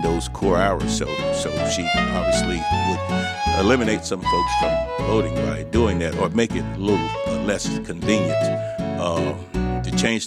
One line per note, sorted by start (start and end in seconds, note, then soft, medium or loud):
0.04 0.36 B1 medium
0.04 0.16 E3 medium
0.04 0.16 B3 medium
0.04 0.16 D4 medium
0.04 0.16 G#4 medium
0.42 1.03 A1 loud
0.42 0.64 B2 medium
0.42 0.65 E3 medium
0.42 0.65 A3 medium
0.42 0.65 C#4 medium
0.42 0.65 A4 medium
0.80 0.92 B2 medium
0.80 0.92 E3 medium
0.80 0.92 A3 medium
0.80 0.92 C#4 medium
0.80 0.92 A4 medium
1.07 1.23 C5 medium
1.18 1.79 E1 medium
1.18 1.41 B2 medium
1.18 1.41 E3 medium
1.18 1.41 A3 medium
1.18 1.41 C#4 medium
1.18 1.41 A4 medium
1.18 1.44 C#5 medium
1.45 1.61 D5 loud
1.56 1.68 B2 medium
1.56 1.68 E3 medium
1.56 1.68 A3 medium
1.56 1.68 C#4 medium
1.56 1.69 A4 medium
1.56 1.82 E5 medium
1.83 1.99 F5 loud
1.94 2.55 B1 loud
1.94 2.17 B2 medium
1.94 2.17 F#3 medium
1.94 2.17 A3 medium
1.94 2.17 D#4 medium
1.94 2.17 F#4 medium
1.94 2.19 D#5 loud
2.20 2.36 E5 loud
2.32 2.44 B2 medium
2.32 2.44 F#3 medium
2.32 2.44 A3 medium
2.32 2.45 D#4 medium
2.32 2.45 F#4 medium
2.32 2.57 F#5 medium
2.58 2.75 G#5 loud
2.70 3.31 F#2 medium
2.70 2.93 B2 medium
2.70 2.93 F#3 medium
2.70 2.93 A3 medium
2.70 2.93 D#4 medium
2.70 2.93 F#4 medium
2.70 2.96 A5 loud
2.97 3.14 C#5 medium
3.09 3.20 B2 medium
3.09 3.20 F#3 medium
3.09 3.20 A3 medium
3.09 3.21 D#4 medium
3.09 3.21 F#4 medium
3.09 3.34 F#5 loud
3.35 3.82 G#5 loud
3.46 4.07 E2 loud
3.46 3.69 E3 medium
3.46 3.69 B3 medium
3.46 3.69 D4 medium
3.46 3.69 G#4 medium
3.84 3.96 E3 medium
3.84 3.96 B3 medium
3.84 3.96 D4 medium
3.84 3.96 G#4 medium
4.22 4.83 B1 medium
4.22 4.44 E3 medium
4.22 4.45 B3 medium
4.22 4.45 D4 medium
4.22 4.45 G#4 medium
4.22 4.47 B5 loud
4.48 4.64 G#5 loud
4.60 4.72 E3 medium
4.60 4.72 B3 medium
4.60 4.72 D4 medium
4.60 4.73 G#4 medium
4.60 4.86 E5 medium
4.86 5.02 B4 medium
4.98 5.59 A1 loud
4.98 5.21 C#3 medium
4.98 5.21 E3 medium
4.98 5.21 A3 medium
4.98 5.21 C#4 medium
4.98 5.21 G#4 medium
4.98 5.38 C#5 medium
5.36 5.48 C#3 medium
5.36 5.48 E3 medium
5.36 5.48 A3 medium
5.36 5.48 C#4 medium
5.36 5.48 G#4 medium
5.73 6.35 E2 medium
5.73 5.96 C#3 medium
5.73 5.96 E3 medium
5.73 5.96 A3 medium
5.73 5.97 C#4 medium
5.73 5.97 G#4 medium
6.12 6.24 C#3 medium
6.12 6.24 E3 medium
6.12 6.24 A3 medium
6.12 6.24 C#4 medium
6.12 6.24 G#4 medium
6.50 7.11 A1 loud
6.50 6.73 C#3 medium
6.50 6.73 E3 medium
6.50 6.73 A3 medium
6.50 6.73 C#4 medium
6.50 6.73 A4 medium
6.87 7.00 C#3 medium
6.87 7.00 E3 medium
6.87 7.00 A3 medium
6.87 7.00 C#4 medium
6.87 7.00 A4 medium
6.87 7.16 A4 medium
7.15 7.27 C#5 medium
7.26 7.87 E1 medium
7.26 7.49 C#3 medium
7.26 7.49 E3 medium
7.26 7.49 A3 medium
7.26 7.49 C#4 medium
7.26 7.49 A4 medium
7.64 7.76 C#3 medium
7.64 7.76 E3 medium
7.64 7.76 A3 medium
7.64 7.76 C#4 medium
7.64 7.76 A4 medium
8.02 8.63 A1 loud
8.02 8.24 C#3 medium
8.02 8.25 E3 medium
8.02 8.25 A3 medium
8.02 8.25 C#4 medium
8.02 8.25 F#4 medium
8.02 8.27 C#5 medium
8.29 8.36 E5 loud
8.41 8.52 C#3 medium
8.41 8.53 E3 medium
8.41 8.52 A3 medium
8.41 8.53 C#4 medium
8.41 8.53 F#4 medium
8.78 9.39 F#2 medium
8.78 9.01 C#3 medium
8.78 9.01 E3 medium
8.78 9.01 A3 medium
8.78 9.01 C#4 medium
8.78 9.01 F#4 medium
9.16 9.28 C#3 medium
9.16 9.28 E3 medium
9.16 9.28 A3 medium
9.16 9.28 C#4 medium
9.16 9.28 F#4 medium
9.54 10.07 B1 loud
9.54 9.77 B2 medium
9.54 9.77 F#3 medium
9.54 9.77 B3 medium
9.54 9.77 D4 medium
9.54 9.77 F#4 medium
9.54 9.77 C#5 medium
9.92 10.04 B2 medium
9.92 10.04 F#3 medium
9.92 10.04 B3 medium
9.92 10.04 D4 medium
9.92 10.04 F#4 medium
9.92 10.04 C#5 medium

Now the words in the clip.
those core hours. So, so she obviously would eliminate some folks from voting by doing that, or make it a little uh, less convenient. Um, to change